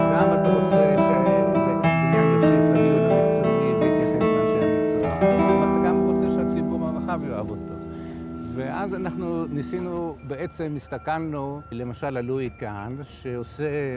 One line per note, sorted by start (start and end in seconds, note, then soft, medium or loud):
0.00 1.81 E3 medium
0.00 0.18 G3 soft
0.00 0.34 E4 medium
0.19 0.70 G3 soft
0.44 1.69 F#3 soft
0.71 1.24 G3 soft
0.97 1.53 E4 soft
1.26 1.83 G3 soft
1.55 1.84 E4 soft
1.83 5.01 E3 medium
2.12 2.74 A3 soft
2.42 2.96 D#4 medium
2.75 3.42 A3 soft
3.10 4.84 G3 soft
3.44 4.19 A3 soft
3.81 4.60 D#4 soft
4.21 5.03 A3 soft
4.61 5.03 D#4 soft
5.03 9.79 E2 soft
5.21 9.97 G3 soft
5.30 10.06 B3 soft
5.39 10.14 E4 soft
5.48 10.19 G4 soft